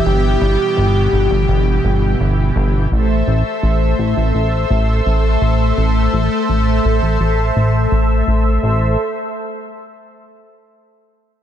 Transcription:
<<
  \new Staff \with { instrumentName = "Analog synth pad" } { \time 4/4 \key a \minor \tempo 4 = 84 <b, e g'>1 | <a a' c'' e''>1~ | <a a' c'' e''>1 | <a a' c'' e''>8 r2. r8 | }
  \new Staff \with { instrumentName = "Soft synth lead" } { \time 4/4 \key a \minor g'2. r4 | r1 | r1 | r1 | }
  \new Staff \with { instrumentName = "Analog synth bass" } { \clef bass \time 4/4 \key a \minor g,,8 g,,16 r16 g,,8 g,,16 g,,16 g,,8 g,,8 g,,8 g,,8 | a,,8 a,,16 r16 a,,8 a,,16 a,,16 a,,8 a,,8 a,,8 a,,8 | a,,8 a,,16 r16 a,,8 a,,16 a,,16 a,,8 a,,8 a,,8 a,,8 | a,,8 r2. r8 | }
>>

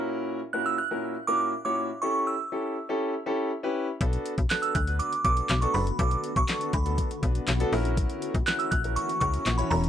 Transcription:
<<
  \new Staff \with { instrumentName = "Synth bell" } { \time 4/4 \key b \minor \tempo 4 = 121 r4 fis'''16 e'''16 fis'''4 d'''8. d'''8. | cis'''8 e'''4. r2 | r4 fis'''16 e'''16 fis'''8 d'''8 d'''8. cis'''16 b''8 | d'''8. cis'''8. b''2 r8 |
r4 fis'''16 e'''16 fis'''8 cis'''8 cis'''8. b''16 ais''8 | }
  \new Staff \with { instrumentName = "Grand piano" } { \time 4/4 \key b \minor <ais, cis' e' fis' ais'>8. r16 <ais, cis' e' fis' ais'>8 r16 <ais, cis' e' fis' ais'>8 r16 <ais, cis' e' fis' ais'>8 r16 <ais, cis' e' fis' cis''>8 r16 | <cis' e' g' a'>8 r8 <cis' e' g' a'>8 r16 <cis' e' g' a'>8 r16 <cis' e' g' a'>8 r16 <cis' e' g' b'>8 r16 | <b d' fis' a'>8 r8 <b d' fis' a'>8 r16 <b d' fis' b'>8 r16 <b d' fis' a'>8 r16 <b d' fis' a'>8 r16 | <b d' fis' a'>8 r8 <b d' fis' a'>8 r16 <b d' fis' a'>8 r16 <b d' fis' b'>8 r16 <b d' fis' a'>16 <cis' e' fis' ais'>8~ |
<cis' e' fis' ais'>8. r16 <cis' e' fis' ais'>8 r16 <cis' e' fis' ais'>8 r16 <cis' e' fis' ais'>8 r16 <cis' e' fis' cis''>8 r16 | }
  \new Staff \with { instrumentName = "Ambient pad" } { \time 4/4 \key b \minor << { r1 | r1 | fis'1~ | fis'1~ |
fis'1 | } \\ { r1 | r1 | <d a b>1~ | <d a b>2.~ <d a b>8 <e ais cis'>8~ |
<e ais cis'>1 | } >> }
  \new Staff \with { instrumentName = "FM bass" } { \clef bass \time 4/4 \key b \minor r1 | r1 | b,,8 r16 b,,16 r8 d,8. r16 b,,8 b,,8 fis,,8 | b,,8 r16 b,,16 r8 d,8. r16 b,,8 b,,8 ais,,8~ |
ais,,8 r16 ais,,16 r8 ais,,8. r16 cis,8 ais,,8 e,,8 | }
  \new DrumStaff \with { instrumentName = "Drums" } \drummode { \time 4/4 r4 r4 r4 r4 | r4 r4 r4 r4 | <hh bd>16 hh16 hh16 <hh bd>16 <hc hh sn>16 hh16 <hh bd>16 hh16 hh16 hh16 <hh bd>16 hh16 <hc hh sn>16 hh16 hho16 hh16 | <hh bd>16 hh16 hh16 <hh bd>16 <hc hh sn>16 hh16 <hh bd>16 hh16 <hh bd>16 hh16 <hh bd>16 hh16 <hc hh sn>16 hh16 hho16 hh16 |
<hh bd>16 hh16 hh16 <hh bd>16 <hc hh sn>16 hh16 <hh bd>16 hh16 hh16 hh16 <hh bd>16 hh16 <hc hh sn>16 hh16 hho16 hh16 | }
>>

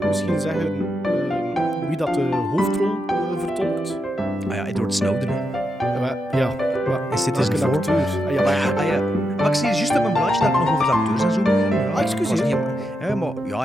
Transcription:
<<
  \new Staff \with { instrumentName = "Grand piano" } { \time 2/4 \key c \major \tempo 4 = 116 << { d''8 c''8 b'8 r8 | d''8 f''8 g''4 | f''8 a''8 b''4 | g''8. e''16 d''8. c''16 |
e''4. <b' d''>8 | <c'' e''>8 <d'' f''>8 <d'' g''>4 | <c'' e''>8 <b' d''>16 <g' b'>16 <g' c''>8 <f' a'>8 | <g' b'>8 <a' c''>8 <a' d''>4 |
<b' d''>8 <a' c''>16 <f' a'>16 <g' b'>8 r8 | \key a \phrygian <a' d''>8 <d'' f''>8 <d'' g''>8 <f'' a''>16 <g'' bes''>16 | <f'' a''>16 <a'' c'''>16 <g'' bes''>16 <bes'' d'''>16 <a'' c'''>8 <a' c''>8 | <bes' d''>8 <c'' e''>8 <c'' f''>8. <bes' d''>16 |
<a' c''>4 r4 | } \\ { <b d'>2 | <b d'>4 <c' e'>4 | d'4 <d' g'>4 | <b g'>4 <c' g'>4 |
<c' g'>4 <b g'>4 | r2 | r2 | r2 |
r2 | r2 | r2 | r2 |
r2 | } >> }
  \new Staff \with { instrumentName = "Grand piano" } { \clef bass \time 2/4 \key c \major g,8 g8 g,8 g8 | f8 f'8 e8 e'8 | f8 f'8 g8 g'8 | f8 f'8 e8 e'8 |
g,8 g8 g,8 g8 | c8 c'8 b,8 b8 | c8 c'8 c8 c'8 | g,8 g8 fis,8 fis8 |
g,8 g8 g,8 g8 | \key a \phrygian d8 d'8 bes,8 bes8 | c8 c'8 a,8 a8 | g,8 g8 a,8 a8 |
c8 c'8 c8 c'8 | }
>>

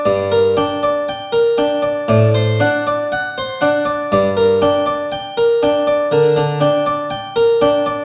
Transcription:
\new Staff \with { instrumentName = "Harpsichord" } { \time 4/4 \key g \minor \tempo 4 = 59 << { d''16 bes'16 g''16 d''16 g''16 bes'16 g''16 d''16 d''16 c''16 fis''16 d''16 fis''16 c''16 fis''16 d''16 | d''16 bes'16 g''16 d''16 g''16 bes'16 g''16 d''16 bes'16 d16 g''16 d''16 g''16 bes'16 g''16 d''16 | } \\ { g,8 d'8 r8 d'8 a,8 d'8 r8 d'8 | g,8 d'8 r8 d'8 d8 d'8 r8 d'8 | } >> }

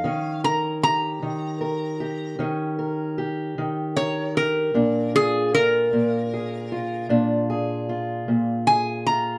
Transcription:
<<
  \new Staff \with { instrumentName = "Resonator guitar played with a steel bar" } { \time 12/8 \key ees \major \tempo 4. = 51 f''8 bes''8 bes''2 r2 des''8 bes'8~ | bes'8 aes'8 bes'2 r2 aes''8 bes''8 | }
  \new Staff \with { instrumentName = "Steel-string acoustic guitar" } { \time 12/8 \key ees \major << { des'8 bes'8 g'4 bes'8 g'8 des'8 bes'8 g'4 bes'8 g'8 | d'8 f'8 f'4 aes'8 f'8 d'8 aes'8 f'4 aes'8 f'8 | } \\ { ees4. ees4. ees4. ees4. | bes,4. bes,4. bes,4. bes,4. | } >> }
>>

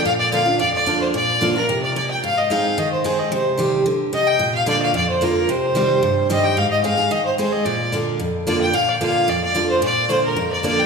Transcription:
<<
  \new Staff \with { instrumentName = "Fiddle" } { \time 4/4 \key bes \mixolydian \tempo 4 = 221 f''8 d''8 f''4 d''8 d''4 c''8 | d''4. bes'4 d''8 d''8 g''8 | f''8 ees''8 f''4 ees''8 c''8 c''8 ees''8 | c''4 r2 ees''8 g''8~ |
g''8 f''8 d''8 f''8 d''8 c''8 bes'8 bes'8 | c''2. ees''8 g''8 | f''8 ees''8 f''4 ees''8 c''8 c''8 ees''8 | d''4 r2 d''8 g''8 |
f''8 d''8 f''4 d''8 d''4 c''8 | d''4 c''8 bes'4 d''8 d''8 g''8 | }
  \new Staff \with { instrumentName = "Steel-string acoustic guitar" } { \time 4/4 \key bes \mixolydian << { r4 <d bes d' f'>8 <d' f'>8 r4 <d bes d' f'>4 | r4 <d bes d' f'>8 <d' f'>8 r2 | r4 <aes c' ees' aes'>4 r4 <aes c' ees' aes'>4 | r4 <ees g c' g'>4 r2 |
r4 <d bes d' f'>4 r4 <d bes d' f'>4 | r4 <ees g c' g'>4 r4 <ees g c' g'>4 | r4 <aes c' ees' aes'>8 <ees' aes'>8 r4 <aes c' ees' aes'>4 | r4 <d bes d' f'>4 r4 <d bes d' f'>4 |
r4 <d bes d' f'>4 r4 <d bes d' f'>4 | r4 <d bes d' f'>4 r4 <d bes d' f'>4 | } \\ { bes,2 f,2 | bes,2 c4 bes,4 | aes,2 ees2 | c2 d4 c4 |
bes,2 f,2 | c2 g,2 | aes,2 ees2 | bes,2 f,2 |
bes,2 f,2 | bes,2 f,2 | } >> }
>>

